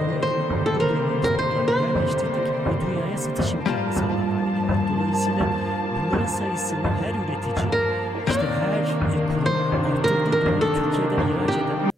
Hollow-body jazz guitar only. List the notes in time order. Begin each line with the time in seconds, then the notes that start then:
Already playing: D3 D#3 C4 A#4
3.66 G3 A#3 F4 A5
8.27 D#3 A#3 C4 D4